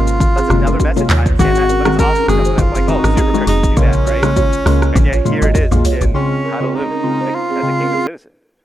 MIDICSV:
0, 0, Header, 1, 6, 480
1, 0, Start_track
1, 0, Key_signature, -5, "major"
1, 0, Tempo, 594059
1, 1126, Time_signature, 4, 2, 24, 8
1, 6521, End_track
2, 0, Start_track
2, 0, Title_t, "Balafon"
2, 0, Program_c, 0, 12
2, 301, Note_on_c, 0, 68, 92
2, 307, Note_on_c, 0, 60, 67
2, 381, Note_off_c, 0, 68, 0
2, 385, Note_off_c, 0, 60, 0
2, 542, Note_on_c, 0, 70, 85
2, 548, Note_on_c, 0, 61, 68
2, 621, Note_off_c, 0, 70, 0
2, 625, Note_off_c, 0, 61, 0
2, 782, Note_on_c, 0, 73, 87
2, 789, Note_on_c, 0, 65, 66
2, 861, Note_off_c, 0, 73, 0
2, 866, Note_off_c, 0, 65, 0
2, 889, Note_on_c, 0, 73, 88
2, 896, Note_on_c, 0, 65, 68
2, 987, Note_off_c, 0, 73, 0
2, 991, Note_off_c, 0, 65, 0
2, 1130, Note_on_c, 0, 68, 94
2, 1136, Note_on_c, 0, 60, 73
2, 1228, Note_off_c, 0, 68, 0
2, 1231, Note_off_c, 0, 60, 0
2, 1369, Note_on_c, 0, 70, 82
2, 1375, Note_on_c, 0, 61, 64
2, 1467, Note_off_c, 0, 70, 0
2, 1471, Note_off_c, 0, 61, 0
2, 1500, Note_on_c, 0, 68, 90
2, 1507, Note_on_c, 0, 60, 66
2, 1581, Note_off_c, 0, 68, 0
2, 1584, Note_off_c, 0, 60, 0
2, 1740, Note_on_c, 0, 70, 85
2, 1747, Note_on_c, 0, 61, 66
2, 1821, Note_off_c, 0, 70, 0
2, 1825, Note_off_c, 0, 61, 0
2, 1981, Note_on_c, 0, 72, 83
2, 1987, Note_on_c, 0, 63, 65
2, 2061, Note_off_c, 0, 72, 0
2, 2065, Note_off_c, 0, 63, 0
2, 2220, Note_on_c, 0, 68, 87
2, 2227, Note_on_c, 0, 60, 65
2, 2301, Note_off_c, 0, 68, 0
2, 2305, Note_off_c, 0, 60, 0
2, 2462, Note_on_c, 0, 70, 77
2, 2468, Note_on_c, 0, 61, 63
2, 2542, Note_off_c, 0, 70, 0
2, 2546, Note_off_c, 0, 61, 0
2, 2570, Note_on_c, 0, 68, 92
2, 2576, Note_on_c, 0, 60, 74
2, 2667, Note_off_c, 0, 68, 0
2, 2671, Note_off_c, 0, 60, 0
2, 2809, Note_on_c, 0, 68, 83
2, 2816, Note_on_c, 0, 60, 63
2, 2907, Note_off_c, 0, 68, 0
2, 2911, Note_off_c, 0, 60, 0
2, 3050, Note_on_c, 0, 70, 112
2, 3056, Note_on_c, 0, 61, 85
2, 3148, Note_off_c, 0, 70, 0
2, 3152, Note_off_c, 0, 61, 0
2, 3291, Note_on_c, 0, 73, 90
2, 3298, Note_on_c, 0, 65, 71
2, 3388, Note_off_c, 0, 73, 0
2, 3392, Note_off_c, 0, 65, 0
2, 3531, Note_on_c, 0, 73, 87
2, 3537, Note_on_c, 0, 65, 66
2, 3628, Note_off_c, 0, 73, 0
2, 3632, Note_off_c, 0, 65, 0
2, 3770, Note_on_c, 0, 70, 79
2, 3777, Note_on_c, 0, 61, 61
2, 3868, Note_off_c, 0, 70, 0
2, 3872, Note_off_c, 0, 61, 0
2, 4142, Note_on_c, 0, 73, 87
2, 4149, Note_on_c, 0, 65, 67
2, 4221, Note_off_c, 0, 73, 0
2, 4226, Note_off_c, 0, 65, 0
2, 4382, Note_on_c, 0, 75, 86
2, 4389, Note_on_c, 0, 66, 67
2, 4462, Note_off_c, 0, 75, 0
2, 4466, Note_off_c, 0, 66, 0
2, 4622, Note_on_c, 0, 77, 83
2, 4628, Note_on_c, 0, 68, 61
2, 4702, Note_off_c, 0, 77, 0
2, 4706, Note_off_c, 0, 68, 0
2, 4730, Note_on_c, 0, 73, 84
2, 4737, Note_on_c, 0, 65, 67
2, 4828, Note_off_c, 0, 73, 0
2, 4832, Note_off_c, 0, 65, 0
2, 4970, Note_on_c, 0, 68, 88
2, 4976, Note_on_c, 0, 60, 65
2, 5068, Note_off_c, 0, 68, 0
2, 5072, Note_off_c, 0, 60, 0
2, 5209, Note_on_c, 0, 70, 72
2, 5215, Note_on_c, 0, 61, 55
2, 5307, Note_off_c, 0, 70, 0
2, 5311, Note_off_c, 0, 61, 0
2, 5342, Note_on_c, 0, 68, 77
2, 5349, Note_on_c, 0, 60, 60
2, 5422, Note_off_c, 0, 68, 0
2, 5426, Note_off_c, 0, 60, 0
2, 5581, Note_on_c, 0, 70, 77
2, 5588, Note_on_c, 0, 61, 59
2, 5661, Note_off_c, 0, 70, 0
2, 5665, Note_off_c, 0, 61, 0
2, 5821, Note_on_c, 0, 72, 75
2, 5827, Note_on_c, 0, 63, 59
2, 5901, Note_off_c, 0, 72, 0
2, 5905, Note_off_c, 0, 63, 0
2, 6061, Note_on_c, 0, 68, 77
2, 6068, Note_on_c, 0, 60, 59
2, 6141, Note_off_c, 0, 68, 0
2, 6145, Note_off_c, 0, 60, 0
2, 6300, Note_on_c, 0, 70, 70
2, 6308, Note_on_c, 0, 61, 56
2, 6381, Note_off_c, 0, 70, 0
2, 6385, Note_off_c, 0, 61, 0
2, 6409, Note_on_c, 0, 68, 83
2, 6415, Note_on_c, 0, 60, 67
2, 6507, Note_off_c, 0, 68, 0
2, 6511, Note_off_c, 0, 60, 0
2, 6521, End_track
3, 0, Start_track
3, 0, Title_t, "Tenor saxophone"
3, 0, Program_c, 1, 66
3, 0, Note_on_c, 1, 65, 95
3, 889, Note_off_c, 1, 65, 0
3, 1134, Note_on_c, 1, 66, 114
3, 1578, Note_off_c, 1, 66, 0
3, 1613, Note_on_c, 1, 70, 118
3, 1833, Note_off_c, 1, 70, 0
3, 1852, Note_on_c, 1, 68, 107
3, 2093, Note_on_c, 1, 65, 99
3, 2105, Note_off_c, 1, 68, 0
3, 2332, Note_on_c, 1, 63, 107
3, 2344, Note_off_c, 1, 65, 0
3, 2807, Note_off_c, 1, 63, 0
3, 2812, Note_on_c, 1, 63, 95
3, 3051, Note_on_c, 1, 61, 101
3, 3063, Note_off_c, 1, 63, 0
3, 4488, Note_off_c, 1, 61, 0
3, 4971, Note_on_c, 1, 61, 82
3, 5453, Note_on_c, 1, 63, 92
3, 5466, Note_off_c, 1, 61, 0
3, 5933, Note_on_c, 1, 65, 101
3, 5945, Note_off_c, 1, 63, 0
3, 6521, Note_off_c, 1, 65, 0
3, 6521, End_track
4, 0, Start_track
4, 0, Title_t, "Synth keys"
4, 0, Program_c, 2, 88
4, 404, Note_on_c, 2, 48, 81
4, 406, Note_on_c, 2, 56, 73
4, 408, Note_on_c, 2, 58, 72
4, 410, Note_on_c, 2, 65, 86
4, 550, Note_off_c, 2, 48, 0
4, 551, Note_off_c, 2, 56, 0
4, 552, Note_off_c, 2, 58, 0
4, 553, Note_off_c, 2, 65, 0
4, 774, Note_on_c, 2, 48, 81
4, 776, Note_on_c, 2, 56, 74
4, 778, Note_on_c, 2, 58, 69
4, 780, Note_on_c, 2, 65, 84
4, 900, Note_off_c, 2, 48, 0
4, 900, Note_off_c, 2, 56, 0
4, 901, Note_off_c, 2, 58, 0
4, 902, Note_off_c, 2, 65, 0
4, 1123, Note_on_c, 2, 51, 97
4, 1124, Note_on_c, 2, 56, 91
4, 1126, Note_on_c, 2, 60, 89
4, 1127, Note_on_c, 2, 66, 111
4, 1269, Note_off_c, 2, 51, 0
4, 1270, Note_off_c, 2, 56, 0
4, 1271, Note_off_c, 2, 60, 0
4, 1271, Note_off_c, 2, 66, 0
4, 1496, Note_on_c, 2, 51, 80
4, 1498, Note_on_c, 2, 56, 78
4, 1499, Note_on_c, 2, 60, 77
4, 1501, Note_on_c, 2, 66, 91
4, 1620, Note_off_c, 2, 51, 0
4, 1621, Note_off_c, 2, 56, 0
4, 1622, Note_off_c, 2, 60, 0
4, 1623, Note_off_c, 2, 66, 0
4, 1843, Note_on_c, 2, 51, 79
4, 1845, Note_on_c, 2, 56, 76
4, 1846, Note_on_c, 2, 60, 72
4, 1848, Note_on_c, 2, 66, 85
4, 1989, Note_off_c, 2, 51, 0
4, 1990, Note_off_c, 2, 56, 0
4, 1991, Note_off_c, 2, 60, 0
4, 1992, Note_off_c, 2, 66, 0
4, 2323, Note_on_c, 2, 51, 80
4, 2325, Note_on_c, 2, 56, 74
4, 2326, Note_on_c, 2, 60, 73
4, 2328, Note_on_c, 2, 66, 84
4, 2469, Note_off_c, 2, 51, 0
4, 2470, Note_off_c, 2, 56, 0
4, 2471, Note_off_c, 2, 60, 0
4, 2472, Note_off_c, 2, 66, 0
4, 2693, Note_on_c, 2, 51, 75
4, 2694, Note_on_c, 2, 56, 75
4, 2697, Note_on_c, 2, 60, 73
4, 2698, Note_on_c, 2, 66, 83
4, 2819, Note_off_c, 2, 51, 0
4, 2820, Note_off_c, 2, 56, 0
4, 2821, Note_off_c, 2, 60, 0
4, 2821, Note_off_c, 2, 66, 0
4, 3041, Note_on_c, 2, 49, 99
4, 3043, Note_on_c, 2, 56, 90
4, 3044, Note_on_c, 2, 58, 91
4, 3046, Note_on_c, 2, 65, 104
4, 3188, Note_off_c, 2, 49, 0
4, 3189, Note_off_c, 2, 56, 0
4, 3190, Note_off_c, 2, 58, 0
4, 3190, Note_off_c, 2, 65, 0
4, 3413, Note_on_c, 2, 49, 78
4, 3415, Note_on_c, 2, 56, 75
4, 3416, Note_on_c, 2, 58, 73
4, 3418, Note_on_c, 2, 65, 88
4, 3539, Note_off_c, 2, 49, 0
4, 3540, Note_off_c, 2, 56, 0
4, 3541, Note_off_c, 2, 58, 0
4, 3541, Note_off_c, 2, 65, 0
4, 3762, Note_on_c, 2, 49, 77
4, 3763, Note_on_c, 2, 56, 71
4, 3765, Note_on_c, 2, 58, 73
4, 3767, Note_on_c, 2, 65, 87
4, 3909, Note_off_c, 2, 49, 0
4, 3909, Note_off_c, 2, 56, 0
4, 3910, Note_off_c, 2, 58, 0
4, 3911, Note_off_c, 2, 65, 0
4, 4241, Note_on_c, 2, 49, 82
4, 4243, Note_on_c, 2, 56, 70
4, 4245, Note_on_c, 2, 58, 72
4, 4245, Note_on_c, 2, 65, 87
4, 4388, Note_off_c, 2, 49, 0
4, 4389, Note_off_c, 2, 56, 0
4, 4390, Note_off_c, 2, 58, 0
4, 4390, Note_off_c, 2, 65, 0
4, 4614, Note_on_c, 2, 49, 77
4, 4616, Note_on_c, 2, 56, 72
4, 4617, Note_on_c, 2, 58, 70
4, 4619, Note_on_c, 2, 65, 85
4, 4739, Note_off_c, 2, 49, 0
4, 4740, Note_off_c, 2, 56, 0
4, 4741, Note_off_c, 2, 58, 0
4, 4742, Note_off_c, 2, 65, 0
4, 4962, Note_on_c, 2, 49, 86
4, 4963, Note_on_c, 2, 56, 78
4, 4964, Note_on_c, 2, 60, 81
4, 4966, Note_on_c, 2, 65, 98
4, 5109, Note_off_c, 2, 49, 0
4, 5109, Note_off_c, 2, 56, 0
4, 5110, Note_off_c, 2, 60, 0
4, 5111, Note_off_c, 2, 65, 0
4, 5335, Note_on_c, 2, 49, 74
4, 5336, Note_on_c, 2, 56, 67
4, 5337, Note_on_c, 2, 60, 69
4, 5339, Note_on_c, 2, 65, 81
4, 5460, Note_off_c, 2, 49, 0
4, 5461, Note_off_c, 2, 56, 0
4, 5461, Note_off_c, 2, 60, 0
4, 5462, Note_off_c, 2, 65, 0
4, 5683, Note_on_c, 2, 49, 70
4, 5684, Note_on_c, 2, 56, 64
4, 5685, Note_on_c, 2, 60, 65
4, 5687, Note_on_c, 2, 65, 75
4, 5829, Note_off_c, 2, 49, 0
4, 5830, Note_off_c, 2, 56, 0
4, 5830, Note_off_c, 2, 60, 0
4, 5831, Note_off_c, 2, 65, 0
4, 6162, Note_on_c, 2, 49, 73
4, 6164, Note_on_c, 2, 56, 69
4, 6165, Note_on_c, 2, 60, 67
4, 6167, Note_on_c, 2, 65, 77
4, 6309, Note_off_c, 2, 49, 0
4, 6309, Note_off_c, 2, 56, 0
4, 6310, Note_off_c, 2, 60, 0
4, 6311, Note_off_c, 2, 65, 0
4, 6521, End_track
5, 0, Start_track
5, 0, Title_t, "Log drum bass"
5, 0, Program_c, 3, 39
5, 0, Note_on_c, 3, 32, 95
5, 340, Note_off_c, 3, 32, 0
5, 404, Note_on_c, 3, 30, 104
5, 612, Note_off_c, 3, 30, 0
5, 885, Note_on_c, 3, 39, 90
5, 1093, Note_off_c, 3, 39, 0
5, 1125, Note_on_c, 3, 32, 101
5, 1813, Note_off_c, 3, 32, 0
5, 1845, Note_on_c, 3, 30, 85
5, 2052, Note_off_c, 3, 30, 0
5, 2084, Note_on_c, 3, 30, 98
5, 2406, Note_off_c, 3, 30, 0
5, 2457, Note_on_c, 3, 32, 98
5, 2550, Note_off_c, 3, 32, 0
5, 2805, Note_on_c, 3, 29, 101
5, 3012, Note_off_c, 3, 29, 0
5, 3045, Note_on_c, 3, 34, 106
5, 3733, Note_off_c, 3, 34, 0
5, 3766, Note_on_c, 3, 37, 95
5, 3973, Note_off_c, 3, 37, 0
5, 4004, Note_on_c, 3, 34, 106
5, 4212, Note_off_c, 3, 34, 0
5, 4379, Note_on_c, 3, 32, 93
5, 4472, Note_off_c, 3, 32, 0
5, 4617, Note_on_c, 3, 34, 101
5, 4711, Note_off_c, 3, 34, 0
5, 4858, Note_on_c, 3, 32, 96
5, 4951, Note_off_c, 3, 32, 0
5, 6521, End_track
6, 0, Start_track
6, 0, Title_t, "Drums"
6, 59, Note_on_c, 9, 82, 52
6, 140, Note_off_c, 9, 82, 0
6, 165, Note_on_c, 9, 36, 109
6, 167, Note_on_c, 9, 61, 60
6, 167, Note_on_c, 9, 64, 81
6, 169, Note_on_c, 9, 82, 70
6, 245, Note_off_c, 9, 36, 0
6, 248, Note_off_c, 9, 61, 0
6, 248, Note_off_c, 9, 64, 0
6, 249, Note_off_c, 9, 82, 0
6, 304, Note_on_c, 9, 82, 58
6, 385, Note_off_c, 9, 82, 0
6, 406, Note_on_c, 9, 37, 85
6, 409, Note_on_c, 9, 64, 77
6, 409, Note_on_c, 9, 82, 49
6, 486, Note_off_c, 9, 37, 0
6, 490, Note_off_c, 9, 64, 0
6, 490, Note_off_c, 9, 82, 0
6, 542, Note_on_c, 9, 61, 77
6, 542, Note_on_c, 9, 82, 58
6, 623, Note_off_c, 9, 61, 0
6, 623, Note_off_c, 9, 82, 0
6, 644, Note_on_c, 9, 36, 96
6, 646, Note_on_c, 9, 60, 78
6, 646, Note_on_c, 9, 82, 80
6, 725, Note_off_c, 9, 36, 0
6, 727, Note_off_c, 9, 60, 0
6, 727, Note_off_c, 9, 82, 0
6, 780, Note_on_c, 9, 61, 79
6, 784, Note_on_c, 9, 82, 56
6, 861, Note_off_c, 9, 61, 0
6, 865, Note_off_c, 9, 82, 0
6, 887, Note_on_c, 9, 46, 74
6, 888, Note_on_c, 9, 39, 105
6, 967, Note_off_c, 9, 46, 0
6, 968, Note_off_c, 9, 39, 0
6, 1017, Note_on_c, 9, 36, 91
6, 1019, Note_on_c, 9, 82, 57
6, 1098, Note_off_c, 9, 36, 0
6, 1100, Note_off_c, 9, 82, 0
6, 1126, Note_on_c, 9, 36, 117
6, 1126, Note_on_c, 9, 64, 82
6, 1127, Note_on_c, 9, 82, 82
6, 1207, Note_off_c, 9, 36, 0
6, 1207, Note_off_c, 9, 64, 0
6, 1208, Note_off_c, 9, 82, 0
6, 1254, Note_on_c, 9, 82, 50
6, 1335, Note_off_c, 9, 82, 0
6, 1368, Note_on_c, 9, 82, 56
6, 1369, Note_on_c, 9, 60, 59
6, 1449, Note_off_c, 9, 82, 0
6, 1450, Note_off_c, 9, 60, 0
6, 1498, Note_on_c, 9, 37, 118
6, 1498, Note_on_c, 9, 82, 54
6, 1504, Note_on_c, 9, 61, 79
6, 1579, Note_off_c, 9, 37, 0
6, 1579, Note_off_c, 9, 82, 0
6, 1585, Note_off_c, 9, 61, 0
6, 1607, Note_on_c, 9, 36, 104
6, 1607, Note_on_c, 9, 82, 74
6, 1609, Note_on_c, 9, 60, 79
6, 1688, Note_off_c, 9, 36, 0
6, 1688, Note_off_c, 9, 82, 0
6, 1690, Note_off_c, 9, 60, 0
6, 1740, Note_on_c, 9, 82, 52
6, 1820, Note_off_c, 9, 82, 0
6, 1846, Note_on_c, 9, 37, 91
6, 1853, Note_on_c, 9, 82, 58
6, 1927, Note_off_c, 9, 37, 0
6, 1933, Note_off_c, 9, 82, 0
6, 1978, Note_on_c, 9, 82, 48
6, 2059, Note_off_c, 9, 82, 0
6, 2084, Note_on_c, 9, 36, 115
6, 2087, Note_on_c, 9, 61, 61
6, 2087, Note_on_c, 9, 64, 80
6, 2089, Note_on_c, 9, 82, 70
6, 2165, Note_off_c, 9, 36, 0
6, 2168, Note_off_c, 9, 61, 0
6, 2168, Note_off_c, 9, 64, 0
6, 2169, Note_off_c, 9, 82, 0
6, 2222, Note_on_c, 9, 82, 60
6, 2303, Note_off_c, 9, 82, 0
6, 2328, Note_on_c, 9, 82, 50
6, 2329, Note_on_c, 9, 64, 78
6, 2409, Note_off_c, 9, 82, 0
6, 2410, Note_off_c, 9, 64, 0
6, 2457, Note_on_c, 9, 37, 98
6, 2460, Note_on_c, 9, 82, 59
6, 2462, Note_on_c, 9, 61, 73
6, 2538, Note_off_c, 9, 37, 0
6, 2541, Note_off_c, 9, 82, 0
6, 2543, Note_off_c, 9, 61, 0
6, 2563, Note_on_c, 9, 36, 98
6, 2565, Note_on_c, 9, 82, 80
6, 2567, Note_on_c, 9, 60, 78
6, 2644, Note_off_c, 9, 36, 0
6, 2646, Note_off_c, 9, 82, 0
6, 2648, Note_off_c, 9, 60, 0
6, 2701, Note_on_c, 9, 61, 81
6, 2703, Note_on_c, 9, 82, 55
6, 2782, Note_off_c, 9, 61, 0
6, 2784, Note_off_c, 9, 82, 0
6, 2806, Note_on_c, 9, 46, 77
6, 2887, Note_off_c, 9, 46, 0
6, 2937, Note_on_c, 9, 36, 97
6, 2939, Note_on_c, 9, 82, 57
6, 3017, Note_off_c, 9, 36, 0
6, 3020, Note_off_c, 9, 82, 0
6, 3045, Note_on_c, 9, 36, 116
6, 3046, Note_on_c, 9, 82, 78
6, 3047, Note_on_c, 9, 64, 80
6, 3126, Note_off_c, 9, 36, 0
6, 3126, Note_off_c, 9, 82, 0
6, 3128, Note_off_c, 9, 64, 0
6, 3174, Note_on_c, 9, 82, 51
6, 3255, Note_off_c, 9, 82, 0
6, 3287, Note_on_c, 9, 82, 54
6, 3288, Note_on_c, 9, 60, 55
6, 3368, Note_off_c, 9, 82, 0
6, 3369, Note_off_c, 9, 60, 0
6, 3417, Note_on_c, 9, 37, 126
6, 3417, Note_on_c, 9, 82, 51
6, 3424, Note_on_c, 9, 61, 84
6, 3498, Note_off_c, 9, 37, 0
6, 3498, Note_off_c, 9, 82, 0
6, 3504, Note_off_c, 9, 61, 0
6, 3527, Note_on_c, 9, 36, 97
6, 3527, Note_on_c, 9, 82, 75
6, 3529, Note_on_c, 9, 60, 80
6, 3607, Note_off_c, 9, 82, 0
6, 3608, Note_off_c, 9, 36, 0
6, 3610, Note_off_c, 9, 60, 0
6, 3659, Note_on_c, 9, 82, 51
6, 3740, Note_off_c, 9, 82, 0
6, 3765, Note_on_c, 9, 37, 91
6, 3772, Note_on_c, 9, 46, 84
6, 3846, Note_off_c, 9, 37, 0
6, 3853, Note_off_c, 9, 46, 0
6, 3897, Note_on_c, 9, 37, 86
6, 3898, Note_on_c, 9, 82, 51
6, 3978, Note_off_c, 9, 37, 0
6, 3979, Note_off_c, 9, 82, 0
6, 4004, Note_on_c, 9, 36, 112
6, 4006, Note_on_c, 9, 48, 67
6, 4008, Note_on_c, 9, 61, 63
6, 4008, Note_on_c, 9, 64, 84
6, 4009, Note_on_c, 9, 82, 73
6, 4085, Note_off_c, 9, 36, 0
6, 4087, Note_off_c, 9, 48, 0
6, 4089, Note_off_c, 9, 61, 0
6, 4089, Note_off_c, 9, 64, 0
6, 4090, Note_off_c, 9, 82, 0
6, 4143, Note_on_c, 9, 82, 60
6, 4224, Note_off_c, 9, 82, 0
6, 4245, Note_on_c, 9, 47, 78
6, 4249, Note_on_c, 9, 82, 49
6, 4250, Note_on_c, 9, 64, 74
6, 4326, Note_off_c, 9, 47, 0
6, 4330, Note_off_c, 9, 64, 0
6, 4330, Note_off_c, 9, 82, 0
6, 4380, Note_on_c, 9, 82, 59
6, 4384, Note_on_c, 9, 61, 75
6, 4461, Note_off_c, 9, 82, 0
6, 4464, Note_off_c, 9, 61, 0
6, 4483, Note_on_c, 9, 36, 98
6, 4485, Note_on_c, 9, 45, 94
6, 4485, Note_on_c, 9, 82, 76
6, 4487, Note_on_c, 9, 60, 81
6, 4564, Note_off_c, 9, 36, 0
6, 4566, Note_off_c, 9, 45, 0
6, 4566, Note_off_c, 9, 82, 0
6, 4568, Note_off_c, 9, 60, 0
6, 4617, Note_on_c, 9, 45, 91
6, 4622, Note_on_c, 9, 61, 77
6, 4622, Note_on_c, 9, 82, 55
6, 4698, Note_off_c, 9, 45, 0
6, 4703, Note_off_c, 9, 61, 0
6, 4703, Note_off_c, 9, 82, 0
6, 4725, Note_on_c, 9, 43, 110
6, 4726, Note_on_c, 9, 46, 79
6, 4726, Note_on_c, 9, 82, 53
6, 4806, Note_off_c, 9, 43, 0
6, 4806, Note_off_c, 9, 46, 0
6, 4806, Note_off_c, 9, 82, 0
6, 4856, Note_on_c, 9, 43, 97
6, 4858, Note_on_c, 9, 82, 54
6, 4865, Note_on_c, 9, 60, 62
6, 4937, Note_off_c, 9, 43, 0
6, 4938, Note_off_c, 9, 82, 0
6, 4946, Note_off_c, 9, 60, 0
6, 6521, End_track
0, 0, End_of_file